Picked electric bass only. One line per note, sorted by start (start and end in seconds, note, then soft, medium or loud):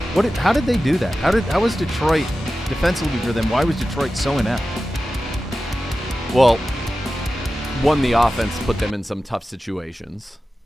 0.00 0.15 E1 medium
0.16 0.34 B0 medium
0.36 0.54 B0 medium
0.55 0.73 B0 medium
0.74 0.92 B0 medium
0.92 1.11 B0 medium
1.12 1.30 D1 medium
1.32 1.50 B0 medium
1.51 1.68 F1 loud
1.68 1.87 B0 medium
1.88 2.07 B0 loud
2.09 2.26 B0 loud
2.28 2.46 B0 loud
2.46 2.64 E1 loud
2.66 2.84 F#1 medium
2.85 3.03 B0 loud
3.05 3.22 E1 medium
3.23 3.41 B0 medium
3.42 3.60 B0 loud
3.62 3.80 B0 medium
3.81 3.98 B0 medium
3.99 4.17 B0 medium
4.20 4.37 D1 loud
4.38 4.56 B0 medium
4.57 4.75 F1 medium
4.76 4.94 B0 medium
4.96 5.14 B0 loud
5.15 5.33 B0 medium
5.34 5.52 B0 loud
5.52 5.71 E1 loud
5.72 5.90 F#1 medium
5.91 6.09 B0 loud
6.11 6.29 E1 medium
6.30 6.48 B0 medium
6.49 6.67 B0 loud
6.68 6.86 C1 loud
6.87 7.05 G1 loud
7.05 7.24 F1 loud
7.26 7.44 B0 medium
7.45 7.81 D1 loud
7.82 8.18 B0 loud
8.22 8.40 B0 medium
8.41 8.59 E1 loud
8.59 8.77 B0 medium
8.79 8.90 C1 loud